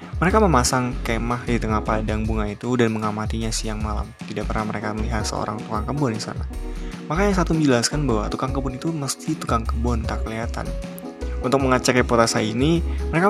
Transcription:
0.13 kick medium
0.13 tambourine soft
0.27 0.65 C#2 medium
0.27 1.62 B3 medium
0.27 1.63 C#4 medium
0.27 1.64 E4 medium
0.27 ride medium
0.27 triangle medium
0.32 1.65 G#4 medium
0.52 snare soft
0.52 tambourine medium
0.69 ride medium
0.69 tambourine medium
0.91 1.06 F#1 medium
0.91 snare soft
0.91 tambourine soft
1.08 1.27 F#1 loud
1.08 ride medium
1.30 ride soft
1.30 tambourine medium
1.47 1.66 F#1 medium
1.47 snare loud
1.47 ride medium
1.47 tambourine medium
1.68 1.98 B3 medium
1.68 1.98 C#4 medium
1.68 1.99 E4 medium
1.68 1.99 G#4 loud
1.68 kick medium
1.68 tambourine soft
1.86 2.21 F#1 medium
1.86 snare loud
1.86 ride medium
2.08 kick medium
2.08 tambourine medium
2.24 2.44 G#1 loud
2.24 kick medium
2.24 ride medium
2.24 tambourine medium
2.48 tambourine soft
2.64 ride medium
2.87 tambourine medium
3.02 snare loud
3.02 ride medium
3.02 tambourine medium
3.25 kick medium
3.25 tambourine soft
3.41 3.76 D#1 medium
3.41 ride medium
3.41 triangle medium
3.63 ride soft
3.63 tambourine medium
3.80 4.00 B1 medium
3.80 kick loud
3.80 ride medium
3.80 tambourine medium
4.03 tambourine soft
4.03 triangle soft
4.19 snare loud
4.19 ride medium
4.41 4.57 G#1 medium
4.41 snare medium
4.41 ride medium
4.41 tambourine medium
4.50 snare medium
4.50 ride medium
4.58 snare loud
4.58 ride medium
4.58 tambourine medium
4.79 5.14 B3 medium
4.79 5.14 D#4 medium
4.79 5.14 F#4 medium
4.79 5.15 A#4 medium
4.79 tambourine soft
4.98 5.17 B1 medium
4.98 snare loud
4.98 ride medium
5.18 5.91 B3 medium
5.18 5.92 D#4 medium
5.18 5.92 F#4 medium
5.18 5.93 A#4 medium
5.18 kick medium
5.18 tambourine medium
5.36 ride medium
5.36 tambourine medium
5.59 snare loud
5.59 ride medium
5.59 tambourine soft
5.75 kick medium
5.75 triangle medium
5.95 6.26 B3 medium
5.95 6.27 D#4 medium
5.95 6.27 F#4 medium
5.95 6.27 A#4 medium
5.95 ride medium
5.95 tambourine medium
6.14 snare loud
6.14 ride medium
6.14 tambourine medium
6.36 kick medium
6.36 tambourine soft
6.50 6.88 D#1 medium
6.50 7.47 B3 medium
6.50 7.48 D#4 medium
6.50 7.49 F#4 medium
6.50 ride medium
6.50 triangle medium
6.55 7.50 A#4 medium
6.75 snare soft
6.75 tambourine medium
6.92 snare loud
6.92 ride medium
6.92 tambourine medium
7.14 7.29 G#1 medium
7.14 tambourine soft
7.31 7.51 G#1 loud
7.31 ride medium
7.51 7.86 B3 medium
7.51 7.86 D#4 medium
7.51 7.87 F#4 medium
7.51 7.87 A#4 medium
7.51 snare medium
7.51 ride medium
7.51 tambourine medium
7.70 tambourine medium
7.91 8.07 F#1 loud
7.91 8.05 B3 medium
7.91 8.06 D#4 medium
7.91 8.06 F#4 medium
7.91 8.07 A#4 medium
7.91 ride medium
7.91 tambourine soft
8.06 8.29 G#1 medium
8.06 10.97 B3 medium
8.06 10.98 C#4 medium
8.06 10.99 E4 medium
8.06 ride medium
8.11 11.00 G#4 medium
8.11 snare soft
8.31 ride soft
8.31 tambourine medium
8.48 8.68 F#1 loud
8.48 9.20 C#5 medium
8.48 kick loud
8.48 ride medium
8.48 tambourine medium
8.70 tambourine soft
8.87 ride medium
9.09 tambourine medium
9.26 snare loud
9.26 ride medium
9.26 tambourine medium
9.48 kick medium
9.48 tambourine soft
9.65 10.00 C#2 medium
9.65 ride medium
9.65 triangle medium
9.87 ride soft
9.87 tambourine medium
10.04 10.24 B1 medium
10.04 10.59 C#5 medium
10.04 kick loud
10.04 ride medium
10.04 tambourine medium
10.26 tambourine soft
10.26 triangle medium
10.43 kick medium
10.43 ride medium
10.65 10.80 F#1 medium
10.65 11.16 C#5 medium
10.65 snare soft
10.65 tambourine medium
10.82 snare loud
10.82 ride medium
10.82 tambourine medium
11.03 11.37 B3 medium
11.03 11.37 C#4 medium
11.03 11.38 E4 medium
11.03 11.38 G#4 medium
11.03 tambourine soft
11.21 11.40 B1 medium
11.21 11.76 B4 medium
11.21 ride medium
11.42 12.15 B3 medium
11.42 12.15 C#4 medium
11.42 12.16 E4 medium
11.42 12.16 G#4 loud
11.42 tambourine medium
11.59 kick loud
11.59 ride medium
11.59 tambourine medium
11.83 tambourine soft
11.98 kick medium
11.98 open hi-hat medium
12.20 12.50 B3 medium
12.20 12.50 C#4 medium
12.20 12.51 E4 medium
12.20 12.51 G#4 loud
12.20 tambourine medium
12.37 12.92 B4 medium
12.37 snare loud
12.37 ride medium
12.37 tambourine medium
12.59 kick medium
12.59 tambourine soft
12.75 13.11 C#2 medium
12.75 13.29 B3 medium
12.75 13.29 C#4 medium
12.75 13.29 E4 medium
12.75 ride medium
12.75 triangle medium
12.79 13.29 G#4 medium
12.98 13.29 G#4 medium
12.98 snare soft
12.98 tambourine medium
13.15 ride medium
13.15 tambourine medium

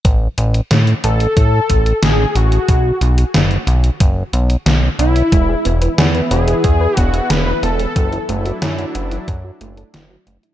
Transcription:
0.05 0.28 A1 loud
0.05 kick loud
0.05 closed hi-hat medium
0.38 0.61 A1 medium
0.38 closed hi-hat medium
0.54 closed hi-hat medium
0.71 0.94 A2 medium
0.71 snare loud
0.71 closed hi-hat medium
0.87 closed hi-hat soft
1.04 1.27 A1 medium
1.04 1.99 A4 loud
1.04 closed hi-hat medium
1.20 closed hi-hat soft
1.37 1.60 A2 loud
1.37 kick loud
1.37 closed hi-hat medium
1.70 1.93 A1 medium
1.70 kick medium
1.70 closed hi-hat medium
1.86 closed hi-hat medium
2.03 2.26 A1 medium
2.03 2.38 G#4 loud
2.03 snare loud
2.03 closed hi-hat medium
2.35 2.59 A1 medium
2.35 3.35 F#4 loud
2.35 closed hi-hat medium
2.52 closed hi-hat medium
2.68 2.92 B1 loud
2.68 kick loud
2.68 closed hi-hat medium
3.01 3.25 B1 loud
3.01 closed hi-hat medium
3.18 closed hi-hat medium
3.34 3.58 F#1 medium
3.34 snare loud
3.34 closed hi-hat medium
3.51 closed hi-hat soft
3.67 3.91 B1 loud
3.67 closed hi-hat medium
3.84 closed hi-hat medium
4.00 4.24 F#1 loud
4.00 kick loud
4.00 closed hi-hat medium
4.33 4.56 B1 medium
4.33 closed hi-hat medium
4.50 closed hi-hat medium
4.66 4.89 B1 medium
4.66 snare loud
4.66 closed hi-hat medium
4.99 5.22 B1 medium
4.99 5.94 E4 loud
4.99 closed hi-hat medium
5.16 closed hi-hat medium
5.32 5.56 E1 loud
5.32 7.93 E3 medium
5.32 5.44 G#3 medium
5.32 7.93 B3 medium
5.32 7.93 E4 medium
5.32 kick loud
5.32 closed hi-hat medium
5.49 5.60 G#4 medium
5.65 5.88 E1 loud
5.65 5.77 B3 medium
5.65 closed hi-hat medium
5.82 5.93 B4 medium
5.82 closed hi-hat medium
5.98 6.21 E2 medium
5.98 6.05 G#4 medium
5.98 snare loud
5.98 closed hi-hat medium
6.15 6.30 B4 medium
6.15 closed hi-hat soft
6.31 6.54 E1 medium
6.31 6.99 G#4 loud
6.31 6.43 B4 medium
6.31 closed hi-hat medium
6.48 6.54 G#4 medium
6.48 closed hi-hat medium
6.64 6.87 E2 loud
6.64 6.75 E5 medium
6.64 kick loud
6.64 closed hi-hat medium
6.81 6.92 B4 loud
6.97 7.20 E1 medium
6.97 7.08 B3 medium
6.97 7.32 F#4 loud
6.97 kick medium
6.97 closed hi-hat medium
7.14 7.25 E5 medium
7.14 closed hi-hat medium
7.30 7.53 E1 medium
7.30 7.41 G#4 medium
7.30 7.63 B4 loud
7.30 snare loud
7.30 closed hi-hat medium
7.47 7.62 B4 medium
7.63 7.86 E1 medium
7.63 7.74 B3 medium
7.63 8.58 A4 loud
7.63 closed hi-hat medium
7.79 7.87 G#4 medium
7.79 closed hi-hat medium
7.96 8.19 F#1 loud
7.96 10.54 F#3 medium
7.96 8.07 F#3 medium
7.96 10.54 D4 medium
7.96 10.54 E4 medium
7.96 kick loud
7.96 closed hi-hat medium
8.13 8.24 E4 medium
8.13 closed hi-hat soft
8.29 8.52 F#1 loud
8.29 8.41 A3 medium
8.29 closed hi-hat medium
8.46 8.57 F#4 medium
8.46 closed hi-hat medium
8.62 8.85 F#2 medium
8.62 8.69 E4 medium
8.62 snare loud
8.62 closed hi-hat medium
8.78 8.94 F#4 medium
8.78 closed hi-hat soft
8.95 9.18 F#1 medium
8.95 9.06 F#4 medium
8.95 closed hi-hat medium
9.11 9.18 E4 medium
9.11 closed hi-hat medium
9.28 9.51 F#2 loud
9.28 9.39 A4 medium
9.28 kick loud
9.28 closed hi-hat medium
9.44 9.56 F#4 loud
9.61 9.84 F#1 medium
9.61 9.72 A3 medium
9.61 closed hi-hat medium
9.77 9.89 A4 medium
9.77 closed hi-hat soft
9.94 10.17 F#1 loud
9.94 10.05 E4 medium
9.94 snare loud
9.94 closed hi-hat medium
10.10 10.26 F#4 medium
10.27 10.38 F#1 medium
10.27 10.38 A3 medium
10.27 closed hi-hat medium
10.43 10.50 E4 medium
10.43 closed hi-hat medium

